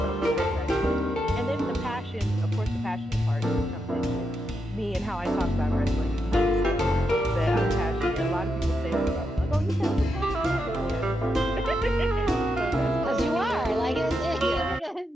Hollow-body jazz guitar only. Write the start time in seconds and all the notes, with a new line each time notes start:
Already playing: C5
0.25 A#4
0.40 A4
0.70 G4
1.16 A4
6.34 F4
6.65 G4
6.79 A4
7.09 A#4
7.47 F4
7.57 G4
8.03 F4
8.18 E4